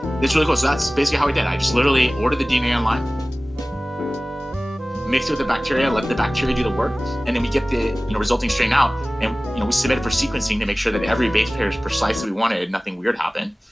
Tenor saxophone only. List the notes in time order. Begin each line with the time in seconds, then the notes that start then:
0.04 C3
0.31 B2
1.12 C3
2.08 E3
2.49 D3
2.75 C3
3.56 D3
4.53 G3
4.78 E3
5.75 G3
6.01 B2
6.98 D3
7.25 C#3
8.47 E3
8.61 E3
9.02 C#3
9.44 B2
9.85 A2
10.14 A2
10.94 E3
11.09 E3
11.50 C#3
11.90 E3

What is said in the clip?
it's really cool. So that's basically how we did. I just literally ordered the DNA online, mixed it with the bacteria, let the bacteria do the work, and then we get the you know resulting strain out, and you know we submit it for sequencing to make sure that every base pair is precisely we wanted, nothing weird happened.